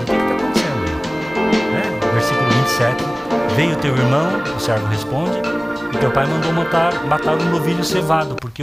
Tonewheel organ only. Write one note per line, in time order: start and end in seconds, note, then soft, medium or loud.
0.08 1.99 F3 medium
0.08 1.98 A3 medium
0.08 1.98 C4 medium
0.08 1.99 D#4 medium
0.08 0.15 F#4 medium
0.14 2.01 G4 medium
2.03 3.94 F3 medium
2.03 3.94 A#3 medium
2.03 3.94 C4 medium
2.03 3.94 D4 medium
2.03 2.10 G#4 medium
2.09 3.96 A4 medium
3.97 4.45 C4 soft
3.97 4.45 D4 medium
3.97 4.91 F4 medium
3.97 4.46 A4 soft
3.97 4.48 A#4 medium
4.46 4.95 C4 medium
4.46 4.95 D4 medium
4.46 5.41 A4 medium
4.96 5.24 A3 soft
4.96 5.24 C4 soft
4.96 5.24 D4 soft
5.46 5.91 D4 medium
5.46 5.91 F4 medium
5.46 5.86 A#4 medium
5.90 5.94 D5 medium
5.94 7.87 A#3 soft
5.94 6.89 F4 medium
5.94 6.89 G4 medium
5.94 7.86 A4 medium
5.94 6.96 C5 medium
6.91 7.86 D4 medium
6.91 7.85 F4 medium
6.91 7.69 A#4 medium